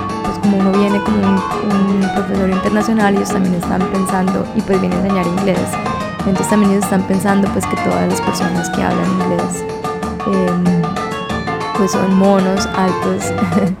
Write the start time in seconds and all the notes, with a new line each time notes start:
Already playing: G2 G3
0.09 A3 D4 E4, pandeiro
0.25 pandeiro, tamborim, shaker
0.43 C2 C3 A3 D4 E4 G4, pandeiro, low agogo, shaker, surdo
0.60 A4, pandeiro, tamborim, shaker
0.73 A3 D4 E4 C5, pandeiro, tamborim
0.88 B4, pandeiro, shaker
1.06 G2 G3 A4, pandeiro, tamborim, shaker, surdo
1.23 A3 D4 E4 B4, pandeiro, tamborim, shaker
1.37 C5, pandeiro, high agogo, shaker
1.51 A#3 E4 G#4 D5, pandeiro, tamborim, shaker
1.70 F#1 F#3 C#5, pandeiro, tamborim, low agogo, shaker, surdo
1.88 A#3 E4 G#4 E5, pandeiro, shaker
2.01 F#5, pandeiro
2.16 A#3 E4 G#4 D#5, pandeiro, tamborim, shaker
2.35 C#2 C#3 E5, pandeiro, tamborim, shaker, surdo
2.52 C#5, pandeiro, tamborim, high agogo, shaker
2.65 A#3 E4 G#4, pandeiro, shaker
2.80 pandeiro, tamborim, shaker
2.99 F#1 F#3 A#3 E4 G#4, pandeiro, low agogo, shaker, surdo
3.16 pandeiro, tamborim, shaker
3.29 A#3 E4 G#4, pandeiro, tamborim, surdo
3.44 pandeiro, shaker
3.63 F#1 C#3, pandeiro, tamborim, shaker, surdo
3.80 A#3 E4 G#4, pandeiro, tamborim, shaker
3.94 pandeiro, high agogo, shaker
4.08 F3 A#3 C4, pandeiro, tamborim, shaker
4.27 G#1 G#2, pandeiro, tamborim, low agogo, shaker, surdo
4.44 F3 A#3 C4, pandeiro, shaker
4.59 pandeiro, shaker
4.72 F3 A#3 C4, pandeiro, tamborim, shaker
4.90 D#2 D#3, pandeiro, tamborim, shaker, surdo
5.09 pandeiro, tamborim, high agogo, shaker
5.21 F3 A#3 C4, pandeiro, shaker
5.38 pandeiro, tamborim, shaker
5.54 G#1 G#2 F3 A#3 C4 D#5, pandeiro, low agogo, shaker, surdo
5.72 G#4, pandeiro, tamborim, shaker
5.84 F3 A#3 C4 C5, pandeiro, tamborim, surdo
6.00 D#5, pandeiro, shaker
6.18 D#2 D#3 D5, pandeiro, tamborim, shaker, surdo
6.35 F3 A#3 C4 A#4, pandeiro, tamborim, shaker
6.49 pandeiro, high agogo, shaker
6.64 pandeiro, tamborim, shaker
6.82 G1 G2 F3 A#3 D4, pandeiro, tamborim, low agogo, shaker, surdo
6.99 F3 A#3 D4, pandeiro, shaker
7.13 pandeiro
7.27 F3 A#3 D4, pandeiro, tamborim, shaker
7.46 G1 D3, pandeiro, tamborim, shaker, surdo
7.63 D4, pandeiro, tamborim, high agogo, shaker
7.76 F3 A#3 D4 F4, pandeiro, shaker
7.91 A4, pandeiro, tamborim, shaker
8.09 F#1 F#3 C4 E4 A#4, pandeiro, low agogo, shaker, surdo
8.23 C#5
8.27 pandeiro, tamborim, shaker
8.33 E5
8.40 C4 E4 A#4 G#5, pandeiro, tamborim
8.55 F#5, pandeiro, shaker
8.73 C#2 C#3 E5, pandeiro, tamborim, shaker, surdo
8.90 C4 E4 A#4, pandeiro, tamborim, shaker
8.94 C#5
9.05 pandeiro, high agogo
9.18 C4 D4 A4, pandeiro, tamborim, shaker
9.37 F1 F3, pandeiro, tamborim, low agogo, shaker, surdo
9.53 C4 D4 A4, pandeiro, shaker
9.69 pandeiro
9.82 C4 D4 A4, pandeiro, tamborim, shaker
10.00 C2 C3, pandeiro, tamborim, shaker, surdo
10.20 pandeiro, tamborim, high agogo, shaker
10.32 C4 D4 A4, pandeiro
10.48 pandeiro, tamborim, shaker
10.65 F1 F3 C4 D4 A4, pandeiro, low agogo, shaker, surdo
10.83 D5, pandeiro, tamborim, shaker
10.96 C4 D4 A4 E5, pandeiro, tamborim, shaker
11.11 C#5, pandeiro, shaker
11.29 A1 C3 D5, pandeiro, tamborim, shaker, surdo
11.46 C4 D4 F4 A4, pandeiro, tamborim, shaker
11.60 A4, pandeiro, high agogo, shaker
11.75 C4 F4 A4 C5, pandeiro, tamborim, shaker
11.93 D2 D3 B4, pandeiro, tamborim, low agogo, shaker, surdo
12.10 C4 F4 A4 C5, pandeiro, shaker
12.23 D5, pandeiro, shaker
12.38 C4 F4 A4 E5, pandeiro, tamborim, shaker
12.57 A1 A2 F5, pandeiro, tamborim, shaker, surdo
12.74 A4, pandeiro, tamborim, high agogo, shaker
12.88 C4 F4 A4 C5, pandeiro
13.02 E5, pandeiro, tamborim, shaker
13.21 G1 G3 D4 F4 B4 F5, pandeiro, low agogo, shaker, surdo
13.38 pandeiro, tamborim, shaker
13.52 D4 F4 B4, pandeiro, tamborim, shaker
13.67 pandeiro, shaker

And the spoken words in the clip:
pues como uno viene como un, un, profesor internacional, ellos también están pensando, y pues viene a enseñar inglés, entonces también ellos están pensando pues que todas las personas que hablan inglés em, pues son monos, altos,